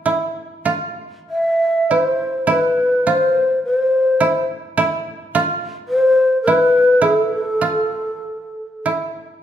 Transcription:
0, 0, Header, 1, 3, 480
1, 0, Start_track
1, 0, Tempo, 1217039
1, 23, Time_signature, 2, 2, 24, 8
1, 983, Tempo, 1134216
1, 2903, Tempo, 1224490
1, 3843, End_track
2, 0, Start_track
2, 0, Title_t, "Shakuhachi"
2, 0, Program_c, 0, 77
2, 512, Note_on_c, 0, 76, 64
2, 753, Note_on_c, 0, 72, 65
2, 759, Note_off_c, 0, 76, 0
2, 982, Note_off_c, 0, 72, 0
2, 984, Note_on_c, 0, 71, 60
2, 1226, Note_on_c, 0, 72, 61
2, 1233, Note_off_c, 0, 71, 0
2, 1469, Note_off_c, 0, 72, 0
2, 1473, Note_on_c, 0, 72, 61
2, 1813, Note_off_c, 0, 72, 0
2, 2418, Note_on_c, 0, 72, 79
2, 2642, Note_off_c, 0, 72, 0
2, 2650, Note_on_c, 0, 71, 70
2, 2901, Note_on_c, 0, 68, 68
2, 2907, Note_off_c, 0, 71, 0
2, 2944, Note_off_c, 0, 68, 0
2, 2944, Note_on_c, 0, 69, 68
2, 3620, Note_off_c, 0, 69, 0
2, 3843, End_track
3, 0, Start_track
3, 0, Title_t, "Koto"
3, 0, Program_c, 1, 107
3, 22, Note_on_c, 1, 64, 54
3, 258, Note_on_c, 1, 65, 54
3, 282, Note_off_c, 1, 64, 0
3, 753, Note_on_c, 1, 64, 50
3, 776, Note_off_c, 1, 65, 0
3, 973, Note_off_c, 1, 64, 0
3, 974, Note_on_c, 1, 64, 59
3, 1226, Note_on_c, 1, 65, 54
3, 1252, Note_off_c, 1, 64, 0
3, 1708, Note_on_c, 1, 64, 63
3, 1733, Note_off_c, 1, 65, 0
3, 1947, Note_off_c, 1, 64, 0
3, 1949, Note_on_c, 1, 64, 62
3, 2192, Note_on_c, 1, 65, 66
3, 2217, Note_off_c, 1, 64, 0
3, 2668, Note_on_c, 1, 64, 54
3, 2693, Note_off_c, 1, 65, 0
3, 2896, Note_off_c, 1, 64, 0
3, 2897, Note_on_c, 1, 64, 60
3, 3132, Note_on_c, 1, 65, 55
3, 3156, Note_off_c, 1, 64, 0
3, 3619, Note_on_c, 1, 64, 46
3, 3643, Note_off_c, 1, 65, 0
3, 3843, Note_off_c, 1, 64, 0
3, 3843, End_track
0, 0, End_of_file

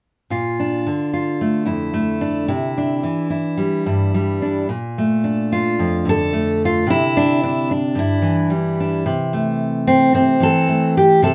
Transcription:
0, 0, Header, 1, 2, 480
1, 0, Start_track
1, 0, Tempo, 546448
1, 271, Time_signature, 4, 2, 24, 8
1, 9965, End_track
2, 0, Start_track
2, 0, Title_t, "Steel-string acoustic guitar"
2, 0, Program_c, 0, 25
2, 267, Note_on_c, 0, 46, 50
2, 274, Note_on_c, 0, 65, 48
2, 524, Note_on_c, 0, 62, 42
2, 751, Note_off_c, 0, 46, 0
2, 760, Note_on_c, 0, 50, 44
2, 986, Note_off_c, 0, 65, 0
2, 997, Note_on_c, 0, 65, 42
2, 1240, Note_on_c, 0, 57, 41
2, 1454, Note_on_c, 0, 41, 43
2, 1457, Note_off_c, 0, 65, 0
2, 1461, Note_on_c, 0, 64, 44
2, 1690, Note_off_c, 0, 57, 0
2, 1700, Note_on_c, 0, 57, 47
2, 1939, Note_off_c, 0, 62, 0
2, 1943, Note_on_c, 0, 62, 48
2, 2151, Note_off_c, 0, 41, 0
2, 2155, Note_off_c, 0, 57, 0
2, 2170, Note_off_c, 0, 64, 0
2, 2181, Note_on_c, 0, 48, 54
2, 2182, Note_on_c, 0, 64, 51
2, 2207, Note_off_c, 0, 62, 0
2, 2439, Note_on_c, 0, 62, 47
2, 2661, Note_off_c, 0, 50, 0
2, 2664, Note_off_c, 0, 48, 0
2, 2665, Note_on_c, 0, 52, 47
2, 2890, Note_off_c, 0, 64, 0
2, 2901, Note_on_c, 0, 64, 45
2, 3140, Note_on_c, 0, 55, 46
2, 3383, Note_off_c, 0, 64, 0
2, 3392, Note_on_c, 0, 43, 50
2, 3397, Note_on_c, 0, 64, 44
2, 3626, Note_off_c, 0, 55, 0
2, 3640, Note_on_c, 0, 55, 48
2, 3873, Note_off_c, 0, 62, 0
2, 3884, Note_on_c, 0, 62, 46
2, 4085, Note_off_c, 0, 52, 0
2, 4090, Note_off_c, 0, 43, 0
2, 4092, Note_off_c, 0, 62, 0
2, 4119, Note_on_c, 0, 46, 58
2, 4121, Note_off_c, 0, 55, 0
2, 4121, Note_off_c, 0, 64, 0
2, 4377, Note_on_c, 0, 57, 39
2, 4603, Note_on_c, 0, 62, 41
2, 4853, Note_on_c, 0, 65, 72
2, 5083, Note_off_c, 0, 46, 0
2, 5088, Note_on_c, 0, 41, 53
2, 5316, Note_on_c, 0, 50, 49
2, 5329, Note_off_c, 0, 65, 0
2, 5351, Note_on_c, 0, 69, 87
2, 5548, Note_off_c, 0, 57, 0
2, 5559, Note_on_c, 0, 57, 42
2, 5815, Note_off_c, 0, 69, 0
2, 5844, Note_on_c, 0, 65, 78
2, 6009, Note_off_c, 0, 57, 0
2, 6012, Note_off_c, 0, 62, 0
2, 6014, Note_off_c, 0, 41, 0
2, 6032, Note_on_c, 0, 48, 60
2, 6061, Note_off_c, 0, 65, 0
2, 6064, Note_on_c, 0, 64, 87
2, 6297, Note_on_c, 0, 62, 74
2, 6521, Note_off_c, 0, 62, 0
2, 6532, Note_on_c, 0, 62, 75
2, 6761, Note_off_c, 0, 62, 0
2, 6769, Note_off_c, 0, 64, 0
2, 6772, Note_on_c, 0, 62, 63
2, 6984, Note_on_c, 0, 43, 55
2, 6991, Note_off_c, 0, 48, 0
2, 7018, Note_on_c, 0, 64, 68
2, 7216, Note_off_c, 0, 50, 0
2, 7219, Note_on_c, 0, 52, 51
2, 7468, Note_on_c, 0, 55, 43
2, 7479, Note_off_c, 0, 62, 0
2, 7733, Note_on_c, 0, 62, 39
2, 7916, Note_off_c, 0, 43, 0
2, 7932, Note_off_c, 0, 62, 0
2, 7948, Note_off_c, 0, 55, 0
2, 7957, Note_on_c, 0, 48, 66
2, 7962, Note_off_c, 0, 64, 0
2, 8197, Note_on_c, 0, 57, 41
2, 8674, Note_on_c, 0, 60, 73
2, 8896, Note_off_c, 0, 48, 0
2, 8904, Note_off_c, 0, 60, 0
2, 8906, Note_on_c, 0, 48, 51
2, 8915, Note_on_c, 0, 60, 80
2, 9132, Note_off_c, 0, 52, 0
2, 9136, Note_on_c, 0, 52, 50
2, 9145, Note_off_c, 0, 48, 0
2, 9163, Note_on_c, 0, 69, 97
2, 9375, Note_off_c, 0, 57, 0
2, 9386, Note_on_c, 0, 57, 44
2, 9629, Note_off_c, 0, 60, 0
2, 9634, Note_off_c, 0, 69, 0
2, 9640, Note_on_c, 0, 67, 84
2, 9831, Note_off_c, 0, 52, 0
2, 9836, Note_off_c, 0, 57, 0
2, 9860, Note_on_c, 0, 48, 64
2, 9867, Note_off_c, 0, 67, 0
2, 9870, Note_on_c, 0, 69, 90
2, 9965, Note_off_c, 0, 48, 0
2, 9965, Note_off_c, 0, 69, 0
2, 9965, End_track
0, 0, End_of_file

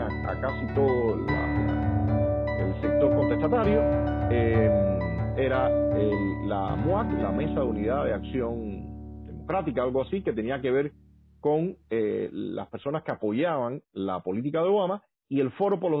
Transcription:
0, 0, Header, 1, 2, 480
1, 0, Start_track
1, 0, Key_signature, 2, "major"
1, 0, Tempo, 795756
1, 761, Time_signature, 3, 2, 24, 8
1, 2194, Tempo, 892857
1, 2674, Tempo, 1011804
1, 3154, Tempo, 1153846
1, 6358, End_track
2, 0, Start_track
2, 0, Title_t, "Harp"
2, 0, Program_c, 0, 46
2, 0, Note_on_c, 0, 38, 53
2, 0, Note_on_c, 0, 45, 40
2, 0, Note_on_c, 0, 54, 46
2, 0, Note_on_c, 0, 62, 49
2, 0, Note_on_c, 0, 66, 45
2, 0, Note_on_c, 0, 74, 47
2, 0, Note_on_c, 0, 76, 46
2, 59, Note_on_c, 0, 83, 44
2, 134, Note_off_c, 0, 45, 0
2, 142, Note_on_c, 0, 45, 37
2, 165, Note_off_c, 0, 76, 0
2, 173, Note_on_c, 0, 76, 42
2, 285, Note_off_c, 0, 83, 0
2, 293, Note_on_c, 0, 83, 48
2, 405, Note_off_c, 0, 66, 0
2, 412, Note_on_c, 0, 66, 43
2, 445, Note_off_c, 0, 45, 0
2, 452, Note_on_c, 0, 45, 41
2, 522, Note_off_c, 0, 83, 0
2, 530, Note_on_c, 0, 83, 45
2, 646, Note_off_c, 0, 76, 0
2, 653, Note_on_c, 0, 76, 43
2, 764, Note_off_c, 0, 38, 0
2, 766, Note_off_c, 0, 83, 0
2, 769, Note_on_c, 0, 38, 57
2, 774, Note_on_c, 0, 83, 67
2, 786, Note_off_c, 0, 76, 0
2, 788, Note_off_c, 0, 45, 0
2, 938, Note_on_c, 0, 45, 43
2, 1015, Note_on_c, 0, 78, 50
2, 1057, Note_off_c, 0, 54, 0
2, 1100, Note_on_c, 0, 43, 41
2, 1247, Note_off_c, 0, 45, 0
2, 1248, Note_off_c, 0, 74, 0
2, 1252, Note_on_c, 0, 45, 43
2, 1257, Note_on_c, 0, 74, 48
2, 1357, Note_off_c, 0, 43, 0
2, 1361, Note_off_c, 0, 62, 0
2, 1484, Note_off_c, 0, 83, 0
2, 1491, Note_on_c, 0, 83, 46
2, 1554, Note_off_c, 0, 45, 0
2, 1561, Note_on_c, 0, 45, 41
2, 1701, Note_off_c, 0, 74, 0
2, 1705, Note_on_c, 0, 62, 43
2, 1711, Note_on_c, 0, 74, 48
2, 1869, Note_off_c, 0, 45, 0
2, 1877, Note_on_c, 0, 45, 41
2, 1934, Note_off_c, 0, 83, 0
2, 1941, Note_on_c, 0, 83, 47
2, 2184, Note_off_c, 0, 74, 0
2, 2186, Note_off_c, 0, 38, 0
2, 2191, Note_on_c, 0, 74, 53
2, 2194, Note_on_c, 0, 38, 56
2, 2340, Note_off_c, 0, 45, 0
2, 2346, Note_on_c, 0, 45, 44
2, 2418, Note_off_c, 0, 78, 0
2, 2425, Note_on_c, 0, 78, 53
2, 2502, Note_on_c, 0, 43, 40
2, 2670, Note_off_c, 0, 45, 0
2, 2672, Note_off_c, 0, 74, 0
2, 2675, Note_on_c, 0, 45, 44
2, 2679, Note_on_c, 0, 74, 50
2, 2699, Note_off_c, 0, 66, 0
2, 2777, Note_off_c, 0, 43, 0
2, 2894, Note_off_c, 0, 83, 0
2, 2900, Note_on_c, 0, 83, 49
2, 2977, Note_off_c, 0, 45, 0
2, 2982, Note_on_c, 0, 45, 44
2, 3143, Note_off_c, 0, 74, 0
2, 3146, Note_off_c, 0, 62, 0
2, 3149, Note_on_c, 0, 74, 46
2, 3152, Note_on_c, 0, 62, 44
2, 3302, Note_off_c, 0, 45, 0
2, 3307, Note_on_c, 0, 45, 41
2, 3389, Note_off_c, 0, 83, 0
2, 3394, Note_on_c, 0, 83, 42
2, 3622, Note_off_c, 0, 38, 0
2, 3627, Note_on_c, 0, 38, 37
2, 3652, Note_off_c, 0, 45, 0
2, 3655, Note_off_c, 0, 83, 0
2, 3672, Note_on_c, 0, 45, 31
2, 3712, Note_on_c, 0, 54, 31
2, 3758, Note_on_c, 0, 57, 33
2, 3795, Note_off_c, 0, 62, 0
2, 3800, Note_on_c, 0, 62, 33
2, 3844, Note_on_c, 0, 66, 31
2, 4163, Note_off_c, 0, 78, 0
2, 4772, Note_off_c, 0, 74, 0
2, 5248, Note_off_c, 0, 54, 0
2, 5249, Note_off_c, 0, 38, 0
2, 5286, Note_off_c, 0, 57, 0
2, 5294, Note_off_c, 0, 45, 0
2, 5327, Note_off_c, 0, 62, 0
2, 5371, Note_off_c, 0, 66, 0
2, 6358, End_track
0, 0, End_of_file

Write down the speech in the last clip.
a, casi todo el sector contestatario eh, era el, la MUAC, la Mesa de Unidad de Acción Democrática, algo así, que tenía que ver con eh, las personas que apoyaban la política de Obama y el Foro por los